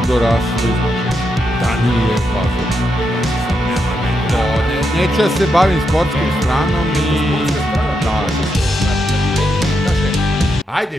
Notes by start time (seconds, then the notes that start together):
Already playing: F#5 B5
0.01 B1 B2 F#3 A3 B3 D4 F#4 A4 D6, kick, open hi-hat
0.29 F#3 B3, kick
0.55 B1 B2 F#3 A3 B3 D4 F#4, open hi-hat
0.82 F#3 B3 A4
1.07 B1 F#3 A3 D4 F#4, open hi-hat
1.11 F#4, snare
1.36 B1 A3 D4 F#4 G4, kick
1.62 B1 B2 F#3 A3 B3 D4 F#4, kick, open hi-hat
1.87 B1 B3 D4 F#4 B4
1.92 F#3 A3
2.15 B1 B2 F#3 A3 B3 D4 F#4, kick, open hi-hat
2.42 F#3 B3, kick
2.59 snare
2.69 B1 B2 F#3 A3 B3 D4 F#4, open hi-hat
2.96 F#3 B3 A4
3.23 B1 F#3 A3 D4 F#4, snare, open hi-hat
3.49 B1 A3 D4 F#4 B4, kick
3.75 B1 B2 F#3 A3 B3 D4 F#4, kick, open hi-hat
4.01 B1 F#3 A3 B3 D4 F#4 G4
4.29 D2 D3 A3 C4 D4 F#4 A4 A5, kick, open hi-hat
4.55 A3 D4, kick
4.80 D2 D3 A3 C4 D4 F#4 B4, open hi-hat
5.08 A3 D4
5.34 D2 D3 A3 C4 F#4 A4, snare, open hi-hat
5.59 D2 F#4 A4, kick
5.63 A3 C4
5.88 D2 D3 A3 C4 D4 F#4 B4, kick, open hi-hat
6.14 D2 A3 C4 D4 F#4 C5
6.39 D2 D3 A3 A4 E6, kick, open hi-hat
6.43 C4 D4 F#4
6.67 A3 D4, kick
6.94 D2 D3 A3 C4 D4 F#4, open hi-hat
7.21 A3 D4
7.48 D2 D3 A3 C4 F#4, snare, open hi-hat
7.74 D2 A3 C4 F#4, kick
7.99 D2 D3 A3 C4 D4 F#4, kick, snare, open hi-hat
8.26 D2 A3 C4 D4 F#4, snare
8.30 A3
8.43 snare
8.53 G1 G2 D3 G3 G4, kick, crash, ride
8.80 G1 D3 G3, kick, ride
9.05 G1 G2 D3 G3, ride
9.32 G1 D3 G3
9.36 B4, ride
9.60 G1 A4, snare, ride
9.84 G1 D3 G3, kick
9.88 ride
10.12 G1 G2 D3 G3, ride
10.16 G4
10.40 B1, kick, snare, ride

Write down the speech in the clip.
dorasli Slažem se. da nije Vazuri, tako da, sad Slažem se. nemoj me Ja, to, brate, ne, da neću da se bavim sportskom Ne, stranom i... Nije to sportska strana, to je Da, profesionalna strana. Znači, meni neko kaže, ajde,